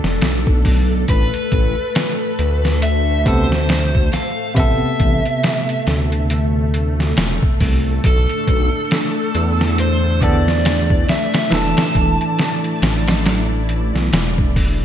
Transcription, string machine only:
0, 0, Header, 1, 2, 480
1, 0, Start_track
1, 0, Key_signature, 0, "minor"
1, 0, Tempo, 869565
1, 600, Time_signature, 4, 2, 24, 8
1, 8192, End_track
2, 0, Start_track
2, 0, Title_t, "String machine"
2, 0, Program_c, 0, 50
2, 0, Note_on_c, 0, 57, 82
2, 0, Note_on_c, 0, 62, 75
2, 0, Note_on_c, 0, 69, 93
2, 579, Note_off_c, 0, 62, 0
2, 580, Note_off_c, 0, 57, 0
2, 599, Note_on_c, 0, 57, 85
2, 4420, Note_off_c, 0, 69, 0
2, 4438, Note_on_c, 0, 62, 72
2, 4442, Note_on_c, 0, 69, 95
2, 6340, Note_off_c, 0, 62, 0
2, 6341, Note_off_c, 0, 69, 0
2, 6355, Note_on_c, 0, 74, 90
2, 6357, Note_on_c, 0, 64, 81
2, 8192, Note_off_c, 0, 57, 0
2, 8192, Note_off_c, 0, 64, 0
2, 8192, Note_off_c, 0, 74, 0
2, 8192, End_track
0, 0, End_of_file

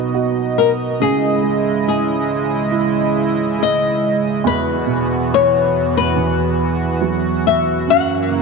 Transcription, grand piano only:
0, 0, Header, 1, 2, 480
1, 0, Start_track
1, 0, Tempo, 857143
1, 566, Time_signature, 4, 2, 24, 8
1, 4714, End_track
2, 0, Start_track
2, 0, Title_t, "Grand piano"
2, 0, Program_c, 0, 0
2, 0, Control_c, 0, 64, 127
2, 0, Note_on_c, 0, 47, 50
2, 0, Note_on_c, 0, 54, 40
2, 0, Note_on_c, 0, 63, 47
2, 80, Note_on_c, 0, 66, 42
2, 543, Note_off_c, 0, 47, 0
2, 544, Note_off_c, 0, 63, 0
2, 548, Note_off_c, 0, 66, 0
2, 559, Note_on_c, 0, 49, 50
2, 574, Control_c, 0, 64, 0
2, 579, Note_off_c, 0, 54, 0
2, 663, Control_c, 0, 64, 127
2, 802, Note_on_c, 0, 56, 39
2, 1523, Note_on_c, 0, 64, 43
2, 1742, Note_off_c, 0, 56, 0
2, 2010, Note_on_c, 0, 56, 44
2, 2460, Note_off_c, 0, 49, 0
2, 2462, Note_off_c, 0, 64, 0
2, 2474, Note_off_c, 0, 56, 0
2, 2488, Note_on_c, 0, 40, 55
2, 2494, Control_c, 0, 64, 0
2, 2605, Control_c, 0, 64, 127
2, 2724, Note_on_c, 0, 47, 39
2, 3450, Note_on_c, 0, 52, 43
2, 3663, Note_off_c, 0, 47, 0
2, 3927, Note_on_c, 0, 54, 43
2, 4384, Note_off_c, 0, 40, 0
2, 4385, Note_off_c, 0, 52, 0
2, 4392, Note_off_c, 0, 54, 0
2, 4409, Note_on_c, 0, 42, 57
2, 4414, Control_c, 0, 64, 0
2, 4502, Control_c, 0, 64, 127
2, 4650, Note_on_c, 0, 49, 41
2, 4714, Note_off_c, 0, 42, 0
2, 4714, Note_off_c, 0, 49, 0
2, 4714, End_track
0, 0, End_of_file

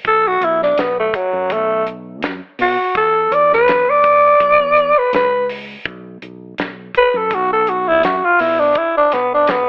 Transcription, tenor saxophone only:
0, 0, Header, 1, 2, 480
1, 0, Start_track
1, 0, Key_signature, 2, "minor"
1, 0, Tempo, 725514
1, 32, Time_signature, 4, 2, 24, 8
1, 6410, End_track
2, 0, Start_track
2, 0, Title_t, "Tenor saxophone"
2, 0, Program_c, 0, 66
2, 49, Note_on_c, 0, 69, 93
2, 181, Note_on_c, 0, 66, 85
2, 191, Note_off_c, 0, 69, 0
2, 292, Note_on_c, 0, 64, 83
2, 302, Note_off_c, 0, 66, 0
2, 402, Note_off_c, 0, 64, 0
2, 417, Note_on_c, 0, 62, 80
2, 527, Note_on_c, 0, 59, 73
2, 537, Note_off_c, 0, 62, 0
2, 640, Note_off_c, 0, 59, 0
2, 658, Note_on_c, 0, 57, 84
2, 766, Note_on_c, 0, 54, 84
2, 776, Note_off_c, 0, 57, 0
2, 1009, Note_on_c, 0, 57, 101
2, 1019, Note_off_c, 0, 54, 0
2, 1234, Note_off_c, 0, 57, 0
2, 1730, Note_on_c, 0, 66, 82
2, 1955, Note_off_c, 0, 66, 0
2, 1965, Note_on_c, 0, 69, 81
2, 2207, Note_on_c, 0, 74, 81
2, 2217, Note_off_c, 0, 69, 0
2, 2320, Note_off_c, 0, 74, 0
2, 2341, Note_on_c, 0, 71, 96
2, 2578, Note_on_c, 0, 74, 96
2, 2588, Note_off_c, 0, 71, 0
2, 3297, Note_on_c, 0, 71, 87
2, 3307, Note_off_c, 0, 74, 0
2, 3394, Note_off_c, 0, 71, 0
2, 3409, Note_on_c, 0, 71, 84
2, 3635, Note_off_c, 0, 71, 0
2, 4615, Note_on_c, 0, 71, 96
2, 4743, Note_on_c, 0, 69, 80
2, 4753, Note_off_c, 0, 71, 0
2, 4858, Note_on_c, 0, 66, 94
2, 4868, Note_off_c, 0, 69, 0
2, 4966, Note_off_c, 0, 66, 0
2, 4980, Note_on_c, 0, 69, 88
2, 5088, Note_on_c, 0, 66, 84
2, 5098, Note_off_c, 0, 69, 0
2, 5215, Note_on_c, 0, 64, 106
2, 5225, Note_off_c, 0, 66, 0
2, 5313, Note_off_c, 0, 64, 0
2, 5323, Note_on_c, 0, 66, 86
2, 5458, Note_on_c, 0, 65, 86
2, 5468, Note_off_c, 0, 66, 0
2, 5560, Note_on_c, 0, 64, 81
2, 5570, Note_off_c, 0, 65, 0
2, 5689, Note_on_c, 0, 62, 91
2, 5699, Note_off_c, 0, 64, 0
2, 5809, Note_on_c, 0, 64, 84
2, 5819, Note_off_c, 0, 62, 0
2, 5921, Note_off_c, 0, 64, 0
2, 5935, Note_on_c, 0, 62, 88
2, 6042, Note_on_c, 0, 59, 80
2, 6052, Note_off_c, 0, 62, 0
2, 6157, Note_off_c, 0, 59, 0
2, 6179, Note_on_c, 0, 62, 87
2, 6286, Note_on_c, 0, 59, 90
2, 6296, Note_off_c, 0, 62, 0
2, 6410, Note_off_c, 0, 59, 0
2, 6410, End_track
0, 0, End_of_file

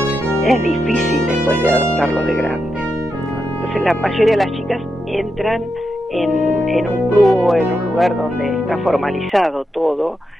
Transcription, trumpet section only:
0, 0, Header, 1, 2, 480
1, 0, Start_track
1, 0, Tempo, 720288
1, 139, Time_signature, 4, 2, 24, 8
1, 1580, Tempo, 749064
1, 3980, Tempo, 720288
1, 6098, End_track
2, 0, Start_track
2, 0, Title_t, "Trumpet section"
2, 0, Program_c, 0, 61
2, 29, Note_on_c, 0, 73, 109
2, 135, Note_off_c, 0, 73, 0
2, 145, Note_on_c, 0, 70, 103
2, 592, Note_off_c, 0, 70, 0
2, 621, Note_on_c, 0, 70, 116
2, 841, Note_off_c, 0, 70, 0
2, 856, Note_on_c, 0, 71, 106
2, 968, Note_off_c, 0, 71, 0
2, 977, Note_on_c, 0, 71, 103
2, 1088, Note_off_c, 0, 71, 0
2, 1094, Note_on_c, 0, 77, 115
2, 1320, Note_off_c, 0, 77, 0
2, 1333, Note_on_c, 0, 70, 95
2, 1709, Note_off_c, 0, 70, 0
2, 1818, Note_on_c, 0, 70, 92
2, 2040, Note_off_c, 0, 70, 0
2, 2056, Note_on_c, 0, 68, 87
2, 3496, Note_off_c, 0, 68, 0
2, 3979, Note_on_c, 0, 75, 75
2, 4438, Note_off_c, 0, 75, 0
2, 4461, Note_on_c, 0, 71, 85
2, 4534, Note_off_c, 0, 71, 0
2, 4633, Note_on_c, 0, 71, 87
2, 4779, Note_off_c, 0, 71, 0
2, 4793, Note_on_c, 0, 71, 75
2, 4864, Note_off_c, 0, 71, 0
2, 4953, Note_on_c, 0, 66, 87
2, 5173, Note_off_c, 0, 66, 0
2, 5196, Note_on_c, 0, 70, 65
2, 5414, Note_off_c, 0, 70, 0
2, 5438, Note_on_c, 0, 71, 71
2, 5654, Note_off_c, 0, 71, 0
2, 5675, Note_on_c, 0, 66, 69
2, 5892, Note_off_c, 0, 66, 0
2, 5911, Note_on_c, 0, 66, 85
2, 6098, Note_off_c, 0, 66, 0
2, 6098, End_track
0, 0, End_of_file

